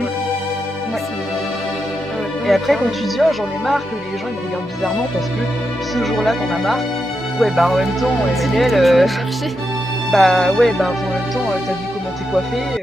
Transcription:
0.00 4.63 G1 medium
0.00 4.63 G2 medium
0.00 4.63 D4 medium
0.00 0.84 B4 loud
0.00 4.63 B4 medium
0.00 0.84 G5 loud
0.88 2.15 G4 loud
0.88 2.15 E5 loud
2.14 3.42 B4 medium
2.14 2.58 D5 medium
2.58 3.00 C5 medium
3.01 3.22 D5 loud
3.23 3.43 C5 loud
3.42 3.83 A4 medium
3.42 4.64 B4 medium
3.84 4.26 G4 medium
4.25 4.67 F#4 loud
4.67 7.10 B1 medium
4.67 7.11 B2 medium
4.67 7.10 D4 medium
4.67 5.88 E4 loud
4.67 7.10 B4 medium
4.67 5.07 E5 loud
5.08 5.90 D5 loud
5.90 7.14 D4 medium
5.90 9.18 F#5 loud
7.14 9.54 C2 loud
7.14 9.55 C3 medium
7.14 9.54 E4 medium
7.14 9.58 A4 loud
7.14 9.54 A4 loud
9.57 12.04 B1 medium
9.57 12.04 B2 medium
9.57 12.00 D4 medium
9.57 9.97 G4 medium
9.57 12.00 G4 medium
9.57 10.76 A5 loud
9.98 10.39 E4 medium
10.39 10.80 F#4 medium
10.80 12.04 G4 loud
10.80 12.04 G5 loud
12.03 12.77 C2 medium
12.03 12.77 C3 medium
12.03 12.77 E4 medium
12.03 12.77 A4 medium
12.03 12.45 A4 medium
12.03 12.77 F#5 loud
12.45 12.77 B4 medium

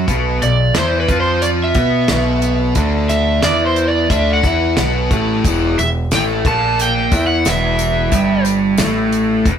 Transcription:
0.08 0.39 B1 medium
0.08 0.41 B2 loud
0.08 0.42 B3 loud
0.08 kick medium
0.08 closed hi-hat medium
0.42 0.73 B1 medium
0.42 0.70 B2 medium
0.42 0.77 D5 medium
0.42 closed hi-hat medium
0.74 1.07 E2 medium
0.74 1.07 E3 loud
0.74 1.08 E4 loud
0.74 snare loud
0.74 closed hi-hat loud
0.78 1.00 C5 medium
1.01 1.20 B4 medium
1.09 1.72 F2 medium
1.09 1.75 F3 medium
1.09 1.75 F4 medium
1.09 kick loud
1.09 closed hi-hat medium
1.20 1.43 C5 medium
1.42 1.48 D5 medium
1.42 closed hi-hat medium
1.64 2.61 E5 loud
1.74 2.07 B2 loud
1.74 2.09 B3 loud
1.74 2.09 B4 loud
1.74 kick loud
1.74 closed hi-hat medium
2.08 2.73 B1 medium
2.08 2.75 B2 loud
2.08 2.76 B3 loud
2.08 snare loud
2.08 closed hi-hat medium
2.42 closed hi-hat medium
2.75 3.39 D2 loud
2.75 3.43 D3 loud
2.75 3.43 D4 loud
2.75 kick loud
2.75 closed hi-hat medium
3.09 3.41 E5 medium
3.09 snare soft
3.09 closed hi-hat medium
3.43 4.07 E2 medium
3.43 4.09 E3 medium
3.43 4.10 E4 loud
3.43 3.65 D5 medium
3.43 snare loud
3.43 closed hi-hat medium
3.66 3.89 C5 medium
3.76 closed hi-hat medium
3.88 4.10 D5 medium
4.10 4.42 D2 loud
4.10 4.43 D3 medium
4.10 4.43 D4 loud
4.10 4.33 E5 loud
4.10 kick loud
4.10 closed hi-hat medium
4.34 5.30 F#5 medium
4.43 4.75 E2 medium
4.43 4.76 E3 medium
4.43 4.77 E4 medium
4.43 kick loud
4.43 closed hi-hat medium
4.77 5.09 B1 medium
4.77 5.10 B2 loud
4.77 5.10 B3 loud
4.77 snare loud
4.77 closed hi-hat medium
5.11 5.42 A1 medium
5.11 5.44 A2 medium
5.11 5.44 A3 medium
5.11 kick loud
5.11 closed hi-hat medium
5.44 5.76 E1 medium
5.44 5.77 E2 loud
5.44 5.78 E3 loud
5.44 kick medium
5.44 closed hi-hat loud
5.44 tambourine medium
5.78 6.10 E1 medium
5.78 6.05 E2 medium
5.78 5.88 E5 medium
5.78 closed hi-hat medium
5.78 tambourine medium
6.11 6.43 A1 medium
6.11 6.47 A2 medium
6.11 6.47 A3 loud
6.11 6.23 G5 medium
6.11 snare loud
6.11 closed hi-hat medium
6.11 tambourine medium
6.45 7.08 A#1 medium
6.45 7.12 A#2 medium
6.45 7.12 A#3 loud
6.45 6.78 A5 loud
6.45 kick loud
6.45 closed hi-hat medium
6.79 7.26 G5 loud
6.79 closed hi-hat medium
7.11 7.43 E2 loud
7.11 7.45 E3 loud
7.11 7.46 E4 loud
7.11 kick loud
7.11 closed hi-hat medium
7.11 tambourine medium
7.27 7.48 F#5 medium
7.45 8.08 E1 loud
7.45 8.11 E2 medium
7.45 8.12 E3 medium
7.45 snare medium
7.45 closed hi-hat loud
7.45 tambourine loud
7.49 8.44 E5 medium
7.79 closed hi-hat medium
7.79 tambourine medium
8.11 8.75 G1 medium
8.11 8.78 G2 medium
8.11 8.78 G3 loud
8.11 kick loud
8.11 closed hi-hat medium
8.11 tambourine medium
8.45 closed hi-hat medium
8.45 tambourine medium
8.78 9.42 A1 medium
8.78 9.46 A2 medium
8.78 9.46 A3 loud
8.78 snare loud
8.78 closed hi-hat medium
8.78 tambourine loud
9.12 closed hi-hat medium
9.12 tambourine soft
9.45 9.59 E1 medium
9.45 9.59 E2 medium
9.45 9.59 E3 loud
9.45 kick loud
9.45 closed hi-hat medium

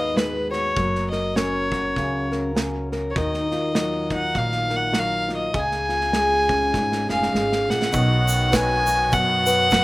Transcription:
0.00 0.72 D#2 medium
0.00 0.76 G#2 medium
0.00 0.72 D#3 soft
0.00 0.13 G#3 soft
0.00 0.76 B3 soft
0.00 0.50 F#4 medium
0.00 0.73 B4 medium
0.00 0.18 D#5 medium
0.15 0.72 G#3 medium
0.15 0.50 B4 medium
0.15 snare medium
0.50 1.71 F#4 soft
0.50 1.07 C#5 medium
0.50 snare soft
0.77 1.92 F#1 medium
0.77 3.74 F#3 medium
0.77 1.12 A#4 medium
0.77 kick medium
0.77 snare soft
0.95 snare soft
1.10 1.37 A#4 soft
1.10 1.37 D#5 medium
1.10 snare soft
1.35 2.54 C#4 medium
1.35 2.31 A#4 medium
1.35 2.30 C#5 medium
1.35 snare medium
1.72 3.12 F#4 medium
1.72 kick medium
1.72 snare soft
1.96 3.12 C#2 medium
1.96 3.16 C#3 medium
1.96 kick medium
1.96 snare soft
2.32 2.91 A#4 medium
2.32 snare soft
2.55 3.12 C#4 medium
2.55 snare medium
2.92 3.13 A#4 medium
2.92 snare soft
3.10 3.18 C#5 medium
3.16 4.32 D#2 medium
3.16 5.52 D#3 medium
3.16 3.74 A#4 medium
3.16 4.11 D#5 medium
3.16 kick medium
3.16 snare soft
3.34 snare soft
3.51 5.27 F4 soft
3.51 snare soft
3.75 4.91 F#3 medium
3.75 4.69 A#4 medium
3.75 snare medium
4.10 5.52 D#4 medium
4.10 4.40 F#5 medium
4.10 kick medium
4.10 snare soft
4.34 5.50 A#1 medium
4.34 5.51 A#2 medium
4.34 kick medium
4.34 snare soft
4.38 4.77 F5 medium
4.52 snare soft
4.70 5.52 A#4 medium
4.70 snare soft
4.76 5.00 F#5 medium
4.92 5.53 F#3 soft
4.92 snare medium
4.99 5.32 F5 medium
5.28 5.51 F4 soft
5.28 snare soft
5.35 5.61 D#5 medium
5.53 6.69 C#2 medium
5.53 6.73 C#3 medium
5.53 6.12 G#4 medium
5.53 kick medium
5.53 snare soft
5.59 7.10 G#5 medium
5.72 snare soft
5.89 7.67 F4 medium
5.89 snare soft
6.01 snare soft
6.13 7.30 G#3 medium
6.13 7.07 G#4 medium
6.13 snare medium
6.49 7.90 C#4 medium
6.49 kick medium
6.49 snare soft
6.72 7.07 G#1 medium
6.72 7.91 G#2 medium
6.72 kick medium
6.72 snare soft
6.92 snare soft
7.08 7.32 F1 medium
7.08 7.92 G#4 medium
7.08 7.72 F5 medium
7.08 snare soft
7.23 snare soft
7.31 7.65 G#1 medium
7.31 7.89 G#3 medium
7.35 snare medium
7.52 snare soft
7.68 7.91 A#1 medium
7.68 7.90 F4 soft
7.68 8.56 F#5 medium
7.68 snare medium
7.82 snare medium
7.92 9.08 B1 loud
7.92 9.10 B2 medium
7.92 9.84 D#3 medium
7.92 9.84 F#3 medium
7.92 9.84 B3 medium
7.92 9.84 D#4 medium
7.92 9.84 F#4 medium
7.92 kick medium
7.92 shaker medium
8.28 shaker medium
8.50 9.70 F#3 medium
8.50 9.45 B4 medium
8.50 kick medium
8.50 snare medium
8.50 shaker medium
8.55 9.14 G#5 medium
8.87 9.84 F#4 medium
8.87 shaker loud
9.11 9.84 F#2 medium
9.11 9.84 B2 medium
9.11 9.84 F#5 medium
9.11 kick medium
9.11 shaker medium
9.46 9.84 B4 medium
9.46 shaker medium
9.70 9.84 F#3 medium
9.70 kick medium
9.70 snare medium
9.70 shaker medium

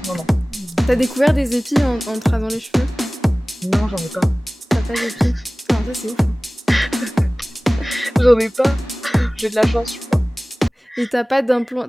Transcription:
0.04 open hi-hat loud
0.04 shaker medium
0.18 closed hi-hat soft
0.18 shaker soft
0.29 kick loud
0.29 closed hi-hat medium
0.29 shaker soft
0.53 open hi-hat loud
0.53 shaker medium
0.68 shaker soft
0.78 kick loud
0.78 snare loud
0.78 closed hi-hat medium
0.78 shaker soft
0.92 closed hi-hat soft
1.03 open hi-hat loud
1.03 shaker medium
1.16 closed hi-hat medium
1.16 shaker soft
1.27 kick loud
1.27 closed hi-hat medium
1.27 shaker soft
1.52 open hi-hat loud
1.52 shaker medium
1.65 closed hi-hat soft
1.65 shaker soft
1.76 kick loud
1.76 snare loud
1.76 closed hi-hat medium
1.76 shaker soft
2.01 open hi-hat loud
2.01 shaker medium
2.15 closed hi-hat soft
2.15 shaker soft
2.26 kick loud
2.26 closed hi-hat medium
2.26 shaker soft
2.50 open hi-hat loud
2.50 shaker medium
2.64 shaker soft
2.74 kick loud
2.74 snare loud
2.74 closed hi-hat medium
2.74 shaker soft
2.88 closed hi-hat soft
2.99 snare medium
2.99 open hi-hat loud
2.99 shaker medium
3.13 closed hi-hat soft
3.13 shaker soft
3.24 kick loud
3.24 closed hi-hat medium
3.24 shaker soft
3.48 open hi-hat loud
3.48 shaker medium
3.62 closed hi-hat soft
3.62 shaker soft
3.73 kick loud
3.73 snare loud
3.73 closed hi-hat medium
3.73 shaker soft
3.98 open hi-hat loud
3.98 shaker medium
4.11 closed hi-hat soft
4.11 shaker soft
4.22 kick loud
4.22 closed hi-hat medium
4.22 shaker soft
4.47 open hi-hat loud
4.47 shaker medium
4.61 shaker soft
4.71 kick loud
4.71 snare loud
4.71 closed hi-hat medium
4.71 shaker soft
4.85 closed hi-hat soft
4.96 open hi-hat loud
4.96 shaker medium
5.10 closed hi-hat medium
5.10 shaker soft
5.21 kick loud
5.21 closed hi-hat medium
5.21 shaker soft
5.45 open hi-hat loud
5.45 shaker medium
5.59 closed hi-hat soft
5.59 shaker soft
5.70 kick loud
5.70 snare loud
5.70 closed hi-hat medium
5.70 shaker soft
5.95 open hi-hat loud
5.95 shaker medium
6.08 closed hi-hat soft
6.08 shaker soft
6.19 kick loud
6.19 closed hi-hat medium
6.19 shaker soft
6.44 open hi-hat loud
6.44 shaker medium
6.58 shaker medium
6.68 kick medium
6.68 snare loud
6.68 closed hi-hat medium
6.68 shaker soft
6.82 closed hi-hat soft
6.93 snare medium
6.93 open hi-hat loud
6.93 shaker medium
7.07 closed hi-hat medium
7.07 shaker soft
7.17 kick loud
7.17 closed hi-hat medium
7.17 shaker soft
7.42 open hi-hat loud
7.42 shaker medium
7.55 closed hi-hat medium
7.55 shaker soft
7.66 kick loud
7.66 snare loud
7.66 closed hi-hat medium
7.66 shaker soft
7.91 open hi-hat loud
7.91 shaker medium
8.05 closed hi-hat soft
8.05 shaker soft
8.16 kick loud
8.16 closed hi-hat medium
8.16 shaker soft
8.40 open hi-hat loud
8.40 shaker medium
8.55 shaker soft
8.65 kick loud
8.65 snare loud
8.65 closed hi-hat medium
8.65 shaker soft
8.79 closed hi-hat soft
8.90 open hi-hat loud
8.90 shaker medium
9.03 closed hi-hat medium
9.03 shaker medium
9.14 kick loud
9.14 closed hi-hat medium
9.14 shaker soft
9.39 open hi-hat loud
9.39 shaker medium
9.52 closed hi-hat medium
9.52 shaker soft
9.63 kick loud
9.63 snare loud
9.63 closed hi-hat medium
9.63 shaker soft
9.88 open hi-hat loud
9.88 shaker medium
10.01 closed hi-hat soft
10.01 shaker soft
10.13 kick loud
10.13 closed hi-hat medium
10.13 shaker soft
10.37 open hi-hat loud
10.37 shaker medium
10.51 closed hi-hat soft
10.51 shaker soft
10.61 kick loud
10.61 snare loud
10.61 closed hi-hat medium
10.61 shaker soft

